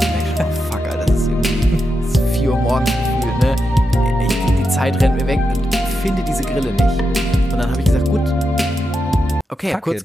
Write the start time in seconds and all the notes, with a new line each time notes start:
Already playing: D#2 D#3 G3 A#3 D#4 F4 G4 D5 F5
0.00 snare, closed hi-hat
0.20 closed hi-hat
0.36 D#5, closed hi-hat
0.56 closed hi-hat
0.72 closed hi-hat
0.91 closed hi-hat
1.07 D#1 D#3 A#3 F4 G4 D#5, kick, closed hi-hat
1.43 snare, closed hi-hat
1.62 D#1, kick, closed hi-hat
1.79 closed hi-hat
2.14 A#1 A#2 D3 A#3 C4 G4 C5 D5, kick, closed hi-hat
2.34 closed hi-hat
2.52 G5
2.69 closed hi-hat
2.86 snare, closed hi-hat
3.05 closed hi-hat
3.22 A#5, closed hi-hat
3.41 A#1, kick, closed hi-hat
3.58 closed hi-hat
3.77 A#1, kick, closed hi-hat
3.93 F#1 A#2 A#3 G4 C5 F5, kick, closed hi-hat
4.28 E3 F#3 G#3 C#4 F#4 G#4 A#4 E5, snare, closed hi-hat
4.48 F#2, kick, closed hi-hat
4.59 F5
4.65 F#5, closed hi-hat
4.99 F1 D#3 F3 G3 C4 F4 G4 A#4 D#5 G5, kick, closed hi-hat
5.20 closed hi-hat
5.37 F1 G5
5.55 closed hi-hat
5.72 F5, snare, closed hi-hat
5.91 closed hi-hat
6.08 closed hi-hat
6.27 closed hi-hat
6.43 D#1 D#5, closed hi-hat
6.62 F1, closed hi-hat
6.78 F1 F3 C4 G4 A#4 F5, kick, closed hi-hat
6.99 cross-stick
7.15 F5, snare, closed hi-hat
7.34 F1, kick, closed hi-hat
7.50 closed hi-hat
7.63 closed hi-hat
7.70 C2
7.75 closed hi-hat
7.85 D2 D3 A3 C4 F4 A4 D5, kick, closed hi-hat
8.06 closed hi-hat
8.16 G5
8.22 F5
8.41 closed hi-hat
8.58 F2, snare, closed hi-hat
8.77 closed hi-hat
8.93 A5, closed hi-hat
9.13 D2, kick, closed hi-hat
9.30 closed hi-hat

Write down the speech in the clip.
Ich merke schon, oh fuck, Alter, das ist irgendwie das ist 4 Uhr morgens gefühlt, ne? Ich, die, die Zeit rennt mir weg und finde diese Grille nicht. Und dann habe ich gesagt, gut, okay, hab kurz it.